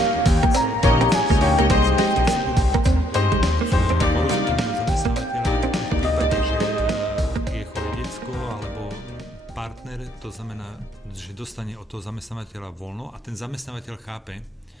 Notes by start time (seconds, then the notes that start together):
Already playing: A#3 C#4 D#4 G4 C#5 F5
0.15 D#2
0.26 D#2 G5, muted clean electric guitar stroke, kick, open hi-hat, tambourine
0.43 A#3, kick, closed hi-hat
0.54 C4 A#5, closed hi-hat, tambourine, cowbell
0.73 A#1
0.83 A#1 A#3 C#4 D#4 G4 A#4 C#5 D#5, muted clean electric guitar stroke, kick, closed hi-hat, tambourine
1.01 C4, closed hi-hat
1.12 G#5, snare, closed hi-hat, tambourine, cowbell
1.29 C#2 A#3 G4 A#4 C#5 D#5, kick
1.41 D2 A#3 C#4 D#4 G4 C#5 G5, muted clean electric guitar stroke, open hi-hat
1.58 C#2 A#3 G4 A#4 C#5 D#5, closed hi-hat
1.70 C2 G#3 A#3 C4 D#4 G4 G#4 C5 D#5 G5, kick, closed hi-hat, tambourine, cowbell
1.98 G#3 G4 G#4 C5 D#5, snare, closed hi-hat, tambourine
2.16 A#1, muted clean electric guitar stroke, closed hi-hat
2.27 A#3, snare, closed hi-hat, tambourine, cowbell
2.46 C2
2.57 C2, muted clean electric guitar stroke, kick, open hi-hat, tambourine
2.74 A#3, kick, closed hi-hat
2.85 D#2 C4, kick, closed hi-hat, tambourine, cowbell
3.14 G2 G#3 C4 D#4 G4 G#4 C5 D#5, muted clean electric guitar stroke, closed hi-hat, tambourine
3.32 C2 G#3, kick, closed hi-hat
3.43 D#2, snare, closed hi-hat, tambourine, cowbell
3.61 A#3
3.72 F2 G#3 C4 D#4 G4 C5, muted clean electric guitar stroke, kick, open hi-hat
3.89 E2 C4, closed hi-hat
4.00 D#2 A#3 D4 D#4 G4 A#4 D5, kick, closed hi-hat, tambourine, cowbell
4.29 G3 D#4 G4 A#4 D5 F5, snare, closed hi-hat, tambourine
4.47 D2, muted clean electric guitar stroke, closed hi-hat
4.58 A#3, snare, closed hi-hat, tambourine, cowbell
4.77 D#2
4.87 D#2 G5, muted clean electric guitar stroke, kick, open hi-hat, tambourine
5.05 A#3, kick, closed hi-hat
5.16 C4 G5, closed hi-hat, tambourine, cowbell
5.34 A#1
5.45 A#1 A#3 D4 D#4 G4 A#4 D5, muted clean electric guitar stroke, kick, closed hi-hat, tambourine
5.63 C4, closed hi-hat
5.74 snare, closed hi-hat, tambourine, cowbell
5.91 D2 A#3 D#4 G4 A#4 D5, kick
6.03 D2 A#3 D4 D#4 G4 D5 D#5, muted clean electric guitar stroke, open hi-hat
6.20 C#2 A#3 D#4 G4 A#4 D5, closed hi-hat
6.31 C2 G#3 A#3 C4 D#4 G4 G#4 C5, kick, closed hi-hat, tambourine, cowbell
6.60 G#3 D#4 G4 G#4 C5, snare, closed hi-hat, tambourine
6.78 A#1, muted clean electric guitar stroke, closed hi-hat
6.89 A#3, snare, closed hi-hat, tambourine, cowbell
7.08 C2
7.18 C2, muted clean electric guitar stroke, kick, open hi-hat, tambourine
7.36 A#3, kick, closed hi-hat
7.47 C4, kick, closed hi-hat, tambourine, cowbell
7.65 D#2
7.75 D#2 G#3 C4 D#4 G4 G#4 C5 A#5, muted clean electric guitar stroke, closed hi-hat, tambourine
7.93 C4, kick, closed hi-hat
8.04 G#5, snare, closed hi-hat, tambourine, cowbell
8.22 A#3
8.33 G2 G#3 C4 D#4 G4 A#4 F5, muted clean electric guitar stroke, kick, open hi-hat
8.51 E2 A#3, closed hi-hat
8.62 D#2 A#3 D#4 G4 A#4 D5, kick, closed hi-hat, tambourine, cowbell
8.90 G3 D#4 G4 A#4 D5, snare, closed hi-hat, tambourine
9.08 D2 D#5, muted clean electric guitar stroke, closed hi-hat
9.20 A#3, snare, closed hi-hat, tambourine, cowbell
9.38 D#2
9.49 D#2 G5, muted clean electric guitar stroke, kick, open hi-hat, tambourine
9.66 A#3, kick, closed hi-hat
9.77 C4, closed hi-hat, tambourine, cowbell
9.96 A#1
10.06 A#1 A#3 D4 D#4 G4 A#4 D5, muted clean electric guitar stroke, kick, closed hi-hat, tambourine
10.24 C4, closed hi-hat
10.35 F5, snare, closed hi-hat, tambourine, cowbell
10.53 D2 A#3 D#4 G4 A#4 D5, kick
10.64 D2 A#3 D4 D#4 G4 D5 D#5, muted clean electric guitar stroke, open hi-hat
10.81 C#2 A#3 D#4 G4 A#4 D5, closed hi-hat
10.92 C2 G#3 A#3 C4 D#4 G4 G#4 C5, kick, closed hi-hat, tambourine, cowbell
11.21 G#3 D#4 G4 G#4 C5, snare, closed hi-hat, tambourine
11.39 A#1, muted clean electric guitar stroke, closed hi-hat
11.50 A#3, snare, closed hi-hat, tambourine, cowbell
11.69 C2
11.79 C2, muted clean electric guitar stroke, kick, open hi-hat, tambourine
11.97 A#3, kick, closed hi-hat
12.37 G#3 C4 D#4 G4 C5
12.94 G#3 C4 D#4 G4 C5